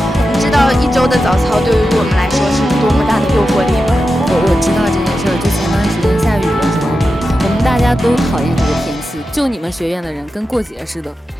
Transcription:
Already playing: A2 E3 G3 C#4 E4
0.00 E6
0.14 A1 G3 C#4 E4 A5, kick, open hi-hat
0.18 A3
0.25 snare
0.33 A1 G3 C#4 E4, snare, open hi-hat
0.53 D2 E3 E4, kick, open hi-hat
0.57 B3 C#4 B5
0.72 E1 E2 G3 B3, kick, open hi-hat
0.76 F#4
0.93 E1 B3 C#4 F#4 C#6, open hi-hat
1.11 E1 E3 G3 B3 F#4 B5, snare, open hi-hat
1.32 E1 G3 F#4, kick, open hi-hat
1.37 B3
1.51 E1 E3 G3 B3 F#4, open hi-hat
1.72 E1 G3 B3 F#4, kick, open hi-hat
1.83 snare
1.91 E2 G3 B3, snare, open hi-hat
1.95 F#4
2.10 D2 D3 A3 C#4 F#4, kick, open hi-hat
2.28 A3 C#4 F#4 C#6, crash
2.32 D2 D3 C#4
2.48 D2 C#4 F#4, open hi-hat
2.59 B5
2.64 B3
2.70 D2 D3 A3 C#4 F#4, snare, open hi-hat
2.90 D2 A3 C#4 F#4 D6, kick, open hi-hat
2.94 D4
3.08 D2 D3 A3 C#4 F#4 C#6, open hi-hat
3.14 C#4
3.29 D2 A3 B3 C#4 F#4 B5, kick, open hi-hat
3.39 snare
3.47 D2 A3 C#4 B5, snare, open hi-hat
3.51 B3 F#4
3.68 D2 D3 A3 C#4 F#4 A5, kick, open hi-hat
3.88 E1 E2 G3 B3 B5, kick, open hi-hat
3.92 F#4
4.08 E1 B3 F#4, open hi-hat
4.19 D4 D6
4.27 E1 E3 G3 B3 E4 F#4 E6, snare, open hi-hat
4.47 E1 G3 B3 F#4, kick, open hi-hat
4.66 E1 E3 G3 B3 F#4, snare, open hi-hat
4.85 E1 G3 B3 F#4, open hi-hat
5.05 E1 G3 B3 F#4, snare, open hi-hat
5.25 B1 E3 B3 F#4, snare, open hi-hat
5.44 A1 A2 E3 G3, kick, open hi-hat, crash
5.62 A1 A2 E3 G3 C#4 E4, open hi-hat
5.74 kick
5.83 A1 A2 E3 G3, snare, open hi-hat
6.02 A1 A2 E3 G3 C#4 E4 A4, kick, open hi-hat
6.22 A1 A2 E3, kick, open hi-hat
6.40 A1 A2 E3 G3 C#4 E4 A4, open hi-hat
6.59 A1 A2 E3, snare, open hi-hat
6.80 D#2 A2 E3 G3 C#4 E4 E5, open hi-hat
7.00 E1 E2 B2 E3, kick, open hi-hat
7.19 E1 E2 B2 G3 B3 F#4, open hi-hat
7.30 kick
7.40 E1 E2 B2 E3, snare, open hi-hat
7.60 E1 E2 B2 G3 B3 F#4, kick, open hi-hat
7.79 E1 E2 B2, kick, open hi-hat
7.99 E1 E2 B2 E3 G3 B3 F#4, open hi-hat
8.18 E1 E2 B2, snare, open hi-hat
8.37 E1 E2 B2 G3 B3 F#4, open hi-hat
8.56 E1 E2 B2 E3 G3 B3 E4 E5, kick, crash
8.60 F#4

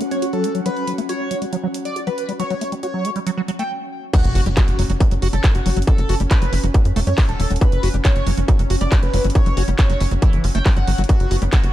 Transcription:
Already playing: F#3 C#4 F#4 F#5
0.00 A3, closed hi-hat
0.11 C#4 C#5, closed hi-hat
0.22 F#4, closed hi-hat
0.33 F#3 A4, closed hi-hat
0.44 A3, closed hi-hat
0.55 F#3, closed hi-hat
0.66 F#3 B4, closed hi-hat
0.77 closed hi-hat
0.87 F#3, closed hi-hat
0.98 A3, closed hi-hat
1.09 F#4 C#5, closed hi-hat
1.31 F#3, closed hi-hat
1.42 G3, closed hi-hat
1.53 F#3, closed hi-hat
1.64 F#3
1.74 closed hi-hat
1.85 D5, closed hi-hat
1.96 F#4, closed hi-hat
2.07 F#3 B4, closed hi-hat
2.18 closed hi-hat
2.29 G3, closed hi-hat
2.40 F#3 C#5, closed hi-hat
2.50 F#3, closed hi-hat
2.61 A3, closed hi-hat
2.72 G3, closed hi-hat
2.83 F#4 C#5, closed hi-hat
2.94 F#3
3.05 A3, closed hi-hat
3.16 G3, closed hi-hat
3.27 F#3, closed hi-hat
3.37 F#3
3.48 F#3, closed hi-hat
3.59 A3 G5, closed hi-hat
4.14 F#3 C#4 F#4, kick, closed hi-hat, crash, impact
4.24 F#1, closed hi-hat
4.35 F#1 F#4, open hi-hat
4.46 F#1 G3, closed hi-hat
4.57 F#3 F#4, kick, clap, closed hi-hat
4.68 F#1, closed hi-hat
4.79 F#1 F#3, open hi-hat
4.90 F#1 F#3, closed hi-hat
5.00 F#3, kick, closed hi-hat
5.11 F#1 F#3, closed hi-hat
5.22 F#1 F#4, open hi-hat
5.33 F#1 G3 A4, closed hi-hat
5.44 F#3, kick, clap, closed hi-hat
5.55 F#1 F#4, closed hi-hat
5.66 F#1 F#3, open hi-hat
5.77 G1 F#3, closed hi-hat
5.82 closed hi-hat
5.87 E3 A4, kick, closed hi-hat
5.98 F#1 F#3, closed hi-hat
6.09 F#1 F#4, open hi-hat
6.20 F#1 G3, closed hi-hat
6.31 F#3 B4, kick, clap, closed hi-hat
6.42 F#1 F#3, closed hi-hat
6.53 F#1 E3, open hi-hat
6.64 F#1 F#3, closed hi-hat
6.74 E3, kick, closed hi-hat
6.85 F#2, closed hi-hat
6.96 E1 A3, open hi-hat
7.07 F#2 G3 C#5, closed hi-hat
7.18 F#3, kick, clap, open hi-hat
7.29 E1 A4, closed hi-hat
7.40 E1 E3, open hi-hat
7.50 E1 F#3, closed hi-hat
7.56 closed hi-hat
7.61 F#3 B4, kick, closed hi-hat
7.72 F#1, closed hi-hat
7.83 F#1 F#4, open hi-hat
7.94 F#1 G3, closed hi-hat
8.05 F#3 C#5, kick, clap, closed hi-hat
8.16 F#1, closed hi-hat
8.27 F#1 F#3, open hi-hat
8.37 F#1 F#3, closed hi-hat
8.48 F#3, kick, closed hi-hat
8.59 F#1 F#3, closed hi-hat
8.70 F#1 F#4, open hi-hat
8.81 F#1 G3 D5, closed hi-hat
8.92 F#3, kick, clap, closed hi-hat
9.03 F#1 B4, closed hi-hat
9.14 F#1 F#3, open hi-hat
9.24 G1 F#3, closed hi-hat
9.30 closed hi-hat
9.35 E3 C#5, kick, closed hi-hat
9.46 F#1 F#3, closed hi-hat
9.57 F#1 F#4, open hi-hat
9.68 F#1 G3, closed hi-hat
9.79 F#3 C#5, kick, clap, closed hi-hat
9.90 F#1 F#3, closed hi-hat
10.00 F#1 E3, open hi-hat
10.11 F#1 F#3, closed hi-hat
10.22 E3, kick, closed hi-hat
10.33 F#1, closed hi-hat
10.44 F#1 F#3, open hi-hat
10.55 F#1 A3 G5, closed hi-hat
10.66 F#3, kick, clap, open hi-hat
10.77 G1 F#3 F#5, closed hi-hat
10.87 G1 F#3, open hi-hat
10.98 G1 F#3, closed hi-hat
11.04 closed hi-hat
11.09 F#3 B3 F#4, kick, closed hi-hat
11.20 F#1, closed hi-hat
11.31 F#1 F#4, open hi-hat
11.42 F#1 G3, closed hi-hat
11.53 F#3 F#4, kick, clap, closed hi-hat
11.64 F#1, closed hi-hat

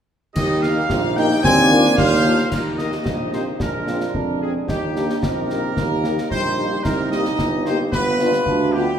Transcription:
0.35 D#2 G3 D#4 G4 D#5, concert bass drum, crash
0.62 A#3 D#4 G4 F5, snare
0.90 A#1 F4, concert bass drum, snare
1.16 A#3 D#4 G4 G5, snare
1.31 snare
1.44 D#2 A#3 C4 D4 G#5, concert bass drum, snare
1.70 A#3 D4 F4
1.85 snare
1.97 D#2 A#3 C5 F5, concert bass drum, snare
2.24 A#3 D4 F4
2.39 snare
2.51 D#2 G3 D#4 A#4, concert bass drum, snare, crash
2.78 A#3 D#4 G4 D#5, snare
2.92 snare
3.06 A#1 A#3, concert bass drum, snare
3.32 A#3 C4 D#4 G4 C5, snare
3.60 A#1 G#3 D4 A#4, concert bass drum, snare
3.87 C4 D4 F4 G#4, snare
4.00 snare
4.14 F2 D4, concert bass drum
4.41 C4 D4 G#4
4.68 D#2 G3 D#4 G4, concert bass drum, snare
4.95 A#3 D4 D#4 G4, snare
5.10 snare
5.23 A#1 C4 A#4, concert bass drum, snare
5.49 A#3 D#4 G4, snare
5.77 D#2 A#3, concert bass drum, snare
6.04 A#3 D#4 G4, snare
6.18 snare
6.30 A#1 G3 C5, concert bass drum
6.58 A#3 D#4 G4
6.84 C2 G3 D#4 A#4, concert bass drum, snare, crash
7.11 A#3 D#4 G4 D#5, snare
7.25 snare
7.39 G1, concert bass drum, snare
7.66 A#3 D#4 G4 C5, snare
7.92 G1 B3 F4 B4, concert bass drum, snare
8.19 G3 D4 F4, snare
8.33 snare
8.46 D2 D4, concert bass drum
8.73 G3 B3 D4 F4 G4

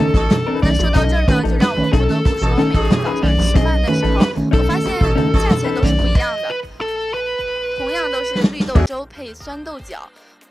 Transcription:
Already playing: C#4 A4
0.00 D#4 A4
0.14 A1 F#3 D#4 A4, muted hollow-body jazz guitar stroke, kick, snare, closed hi-hat
0.30 B2, muted hollow-body jazz guitar stroke, snare, closed hi-hat, high conga
0.47 C#4 D#4 B4
0.62 B1 D#3 A3 C#4 D5, kick, snare, open hi-hat
0.79 A#1 A3, muted hollow-body jazz guitar stroke, closed hi-hat, high conga
0.94 B1 B2 C#4 D#4 A4 D#5, kick, closed hi-hat, muted conga
1.12 muted hollow-body jazz guitar stroke, closed hi-hat
1.28 D#3 A3 C#4 B4, muted hollow-body jazz guitar stroke, kick, closed hi-hat, muted conga
1.43 A1 A3 C#4 D#4 A4, closed hi-hat
1.60 B4, snare, closed hi-hat, high conga
1.77 B1 D#3 A3 C#4, muted hollow-body jazz guitar stroke
1.93 B1 B2 C#4 D#4 A4, kick, closed hi-hat
2.09 D#3 A3 C#4, muted hollow-body jazz guitar stroke, snare, closed hi-hat
2.25 A1, muted hollow-body jazz guitar stroke, kick, closed hi-hat, muted conga
2.42 A1 B2 F#3 D#4 A4, muted hollow-body jazz guitar stroke
2.58 D#3 A3 C#4 D#4 A4, snare, closed hi-hat
2.74 A1 F#3 D#4 A4, muted hollow-body jazz guitar stroke, kick, closed hi-hat
2.81 G#4
2.90 B2, muted hollow-body jazz guitar stroke, snare, closed hi-hat, high conga
3.06 C#4 D#4 B4, closed hi-hat
3.22 B1 D#3 A3 C#4 D5, muted hollow-body jazz guitar stroke, snare, open hi-hat
3.39 A#1 A3 C#4, muted hollow-body jazz guitar stroke, snare, closed hi-hat, high conga
3.54 B1 B2 C#4 D#4 A4 D#5, kick, closed hi-hat, muted conga
3.71 muted hollow-body jazz guitar stroke
3.87 D#3 A3 C#4 B4, muted hollow-body jazz guitar stroke, closed hi-hat, muted conga
4.03 A1 C#4 D#4 A4, closed hi-hat
4.20 B4, snare, closed hi-hat, high conga
4.36 B1 D#3 A3 C#4, muted hollow-body jazz guitar stroke, closed hi-hat
4.51 B1 B2 C#4 D#4 A4, kick, closed hi-hat
4.68 D#3 A3 C#4, muted hollow-body jazz guitar stroke, snare, closed hi-hat
4.84 A1 C#4, muted hollow-body jazz guitar stroke, closed hi-hat, muted conga
5.00 A1 B2 F#3 D#4 A4, muted hollow-body jazz guitar stroke, kick
5.16 D#3 A3 C#4 D#4 A4, closed hi-hat, muted conga, low conga
5.32 A1 F#3 D#4 A4, muted hollow-body jazz guitar stroke, kick, snare, closed hi-hat
5.49 B2, muted hollow-body jazz guitar stroke, snare, closed hi-hat, high conga
5.65 C#4 D#4 B4
5.81 B1 D#3 A3 C#4 D5, muted hollow-body jazz guitar stroke, kick, open hi-hat
5.98 A#1 A3 C#4, muted hollow-body jazz guitar stroke, closed hi-hat, high conga
6.15 D#5, kick, crash
6.50 B4
6.81 A4
7.14 B4
8.44 snare
8.60 snare
8.75 E2 E3 D4 F#4 G#4 D5 E5 G#5, kick, crash, muted conga

